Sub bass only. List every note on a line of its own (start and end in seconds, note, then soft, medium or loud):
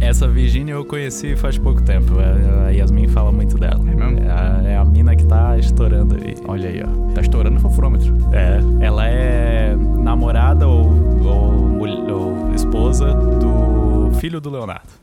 0.00 0.55 A#1 medium
1.28 1.59 F1 medium
1.62 2.64 A#1 medium
2.67 3.34 A#1 medium
3.37 4.78 G#1 medium
4.76 5.43 D#2 medium
5.46 6.13 A#1 loud
6.85 7.17 F1 medium
7.20 8.22 A#1 medium
8.25 8.92 A#1 medium
8.95 10.36 G#1 medium
10.34 11.01 D#2 medium
11.04 11.71 A#1 loud
12.44 12.75 F1 medium
12.78 13.80 A#1 loud
13.83 14.22 A#1 loud